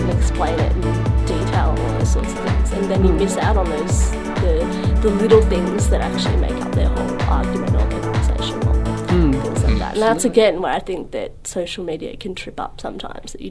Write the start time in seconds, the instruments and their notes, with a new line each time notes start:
0.11 analog synth bass A1, grand piano A2 E3 A3 D4 A4, supersaw synth E3 A3 D4 A4, kick, closed hi-hat, shaker
0.23 clap, closed hi-hat, shaker
0.35 finger snap, open hi-hat
0.46 analog synth bass A1, grand piano A2 E3 A3 D4 A4, supersaw synth E3 A3 D4 A4 F#5, closed hi-hat, shaker
0.59 analog synth bass A1, supersaw synth E3 A3 D4 A4 E5, kick, clap, closed hi-hat, shaker
0.71 closed hi-hat, shaker
0.82 analog synth bass A1, grand piano A2 E3 A3 D4 A4, supersaw synth E3 A3 D4 A4 D5, open hi-hat
0.94 closed hi-hat, shaker
1.05 analog synth bass A1, grand piano A2 E3 A3 D4 A4, supersaw synth E3 A3 D4 A4 E5, kick, closed hi-hat, shaker
1.18 analog synth bass A1, supersaw synth E3 A3 D4 A4 E5, open hi-hat, shaker
1.29 analog synth bass A1, grand piano A2 E3 A3 D4 A4, supersaw synth E3 A3 D4 A4 E5, open hi-hat
1.41 grand piano A2 E3 A3 D4 A4, closed hi-hat, shaker
1.53 analog synth bass A2, supersaw synth E3 D4 A4 C#5, kick, clap, closed hi-hat, shaker
1.64 grand piano A2 E3 A3 D4 A4, closed hi-hat, shaker
1.77 analog synth bass A1, supersaw synth E3 A3 D4 A4 C#5, finger snap, open hi-hat
1.89 closed hi-hat, shaker
2.00 grand piano F#3 A3 C#4 A4, supersaw synth F#3 A3 C#4 A4 C#5, kick, closed hi-hat, shaker
2.12 closed hi-hat, shaker
2.24 finger snap, open hi-hat
2.35 grand piano F#3 A3 C#4 A4, supersaw synth F#3 A3 C#4 A4 F#5, closed hi-hat, shaker
2.48 supersaw synth F#3 A3 C#4 E5, kick, clap, closed hi-hat, shaker
2.59 closed hi-hat, shaker
2.71 grand piano F#3 A3 C#4 A4, supersaw synth F#3 A3 C#4 A4 C#5, open hi-hat
2.83 closed hi-hat, shaker
2.94 grand piano F#3 A3 C#4 A4, supersaw synth F#3 A3 C#4 A4, kick, closed hi-hat, shaker
3.07 supersaw synth F#3 A3 C#4 A4 E5, closed hi-hat, shaker
3.18 grand piano F#3 A3 C#4 A4, open hi-hat
3.30 grand piano F#3 A3 C#4 A4, supersaw synth F#3 A3 C#4 A4 C#5, closed hi-hat, shaker
3.42 supersaw synth F#3 A3 C#4 A4 C#5, kick, clap, closed hi-hat, shaker
3.53 grand piano F#3 A3 C#4 A4, closed hi-hat, shaker
3.66 supersaw synth F#3 A3 C#4 A4 C#5, finger snap, open hi-hat
3.77 closed hi-hat, shaker
3.89 grand piano F#3 A3 D4 A4, supersaw synth F#3 A3 D4 A4 D5, kick, closed hi-hat, shaker
4.01 clap, closed hi-hat, shaker
4.13 finger snap, open hi-hat
4.24 grand piano F#3 A3 D4 A4, supersaw synth F#3 A3 D4 A4 F#5, closed hi-hat, shaker
4.37 supersaw synth F#3 A3 D4 A4 E5, kick, clap, closed hi-hat, shaker
4.48 closed hi-hat, shaker
4.60 grand piano F#3 A3 D4 A4, supersaw synth F#3 A3 D4 A4 D5, open hi-hat
4.72 closed hi-hat, shaker
4.83 grand piano F#3 A3 D4 A4, supersaw synth A3 A4 E5, kick, closed hi-hat, shaker
4.96 supersaw synth F#3 A3 D4 A4 E5, open hi-hat, shaker
5.07 grand piano F#3 A3 D4 A4, open hi-hat
5.19 grand piano F#3 A3 D4 A4, supersaw synth F#3 A3 D4 A4 D5, closed hi-hat, shaker
5.31 supersaw synth F#3 A3 D4 A4 D5, kick, clap, closed hi-hat, shaker
5.42 grand piano F#3 A3 D4 A4, closed hi-hat, shaker
5.55 supersaw synth F#3 A3 D4 A4 D5, finger snap, open hi-hat
5.67 closed hi-hat, shaker
5.78 grand piano B2 F#3 B3 D4 B4, supersaw synth F#3 B3 D4 B4 D5, kick, closed hi-hat, shaker
5.90 closed hi-hat, shaker
6.02 finger snap, open hi-hat
6.13 grand piano B2 F#3 B3 D4 B4, supersaw synth F#3 B3 D4 B4 F#5, closed hi-hat, shaker
6.26 supersaw synth F#3 B3 D4 B4 E5, kick, clap, closed hi-hat, shaker
6.37 closed hi-hat, shaker
6.49 grand piano B2 F#3 B3 D4 B4, supersaw synth F#3 B3 D4 B4 D5, open hi-hat
6.61 closed hi-hat, shaker
6.72 grand piano B2 F#3 B3 D4 B4, supersaw synth F#3 B3 D4 B4 E5, kick, closed hi-hat, shaker
6.85 supersaw synth F#3 B3 D4 B4 E5, closed hi-hat, shaker
6.96 grand piano B2 F#3 B3 D4 B4, open hi-hat
7.08 grand piano B2 F#3 B3 D4 B4, supersaw synth F#3 B3 D4 B4 D5, closed hi-hat, shaker
7.20 supersaw synth F#3 B4, kick, clap, closed hi-hat, shaker
7.31 grand piano B2 F#3 B3 D4 B4, closed hi-hat, shaker
7.44 supersaw synth F#3 B3 D4 B4 D5, finger snap, open hi-hat
7.56 closed hi-hat, shaker
7.67 grand piano A2 E3 A3 D4 A4, supersaw synth E3 A3 D4 A4 D5, kick, closed hi-hat, shaker
7.79 clap, closed hi-hat, shaker
7.91 finger snap, open hi-hat
8.02 grand piano A2 E3 A3 D4 A4, supersaw synth E3 A3 D4 A4 F#5, closed hi-hat, shaker
8.14 supersaw synth E3 A3 D4, kick, clap, closed hi-hat, shaker
8.26 closed hi-hat, shaker
8.37 grand piano A2 E3 A3 D4 A4, supersaw synth E3 A3 D4 A4 D5, open hi-hat
8.50 closed hi-hat, shaker
8.61 grand piano A2 E3 A3 D4 A4, supersaw synth E3 A3 D4 A4 E5, kick, closed hi-hat, shaker
8.73 supersaw synth E3 A3 D4 A4 E5, open hi-hat, shaker
8.85 grand piano A2 E3 A3 D4 A4, supersaw synth E3 A3 D4 A4 E5, open hi-hat
8.97 closed hi-hat, shaker
9.09 supersaw synth E3 A3 D4 A4 C#5, kick, clap, closed hi-hat, shaker
9.20 grand piano A2 E3 A3 D4 A4, closed hi-hat, shaker
9.33 supersaw synth E3 A3 D4 A4 C#5, finger snap, open hi-hat
9.45 closed hi-hat, shaker
9.54 analog synth bass D2, grand piano F#3 A3 D4 A4, supersaw synth F#3 A3 D4 A4 D5, kick, crash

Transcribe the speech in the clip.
and explain it in detail and all those sorts of things. And then you hmm. miss out on those the the little things that actually make up their whole argument or their conversation or Hmm. things like hmm. that. And that's again where I think that social media can trip up sometimes that you